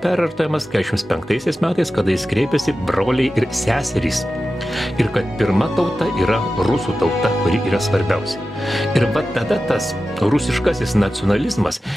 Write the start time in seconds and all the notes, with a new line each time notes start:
0.01 G#1 G#2 D#3 D#4 G#4 B4 D#5
0.23 D#4 G#4 B4
0.45 G#1 G#2 B2 G#4 B4
0.66 D#4 G#4 B4
0.88 G#1 G#2
1.09 D#4 G#4 B4
1.31 G#1 G#2
1.52 D#4 G#4 B4
1.72 A#1 A#2 F#3 C#5 F#5
1.94 C#4 F#4 C#5
2.16 A#1 A#2
2.36 B3 C#4 F#4 C#5 G#5 B5
2.58 A#1 A#2 F#5 A#5
2.62 A#3
2.81 C#4 F#4 C#5
3.02 A#1 A#2
3.23 G#3 C#4 F#4 C#5 E5 G#5
3.45 B1 B2 F#3 D#4 F#4 B4 D#5 F#5
3.67 D#4 F#4 B4
3.86 B1 B2 D#3 B4 D#5
4.08 D#4 F#4 B4
4.30 B1 B2
4.51 D#4 F#4 B4
4.72 B1 B2
4.93 G#3 D#4 F#4 B4 E5 G#5
5.14 A1 A2 F#3 D#5 F#5
5.35 D#4 F#4 B4
5.55 A1 A2 C#4 A5 C#6
5.78 D#4 F#4 B4
5.98 A1 A2 B3 F#5 B5
6.20 D#4 F#4 B4
6.42 A1 A2
6.63 D#4 F#4 B4
6.83 G#1 G#2 B3 E4 G#4 G#5 B5
7.06 B3 E4 G#4
7.27 G#1 G#2
7.49 B3 E4 G#4
7.70 G#1 G#2 G#3 E5 G#5
7.92 B3 E4 G#4
8.13 G#1 G#2
8.35 B3 E4 G#4
8.54 G#1 G#2 C#3 G#4 C#5
8.77 B3 C#4 F4
8.99 G#1 G#2
9.19 F3 B3 C#4 F4 C#5 F5
9.40 F#1 F#2 D#3 A#3 C#4 F#4 B4 D#5
9.63 A#3 C#4 F#4
9.84 F#1 F#2
10.05 C#3 A#3 C#4 F#4 A#4 C#5
10.28 B1 B2 F#4 B4
10.51 B3 D#4 F#4
10.73 B1 B2
10.96 B3 D#4 F#4
11.18 B1 B2
11.40 B3 D#4 F#4
11.62 B1 B2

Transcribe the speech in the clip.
perorientavimas 45 metais, kada jis kreipėsi broliai ir seserys ir kad pirma tauta yra rusų tauta, kuri yra svarbiausia. Ir va tada tas rusiškasis nacionalizmas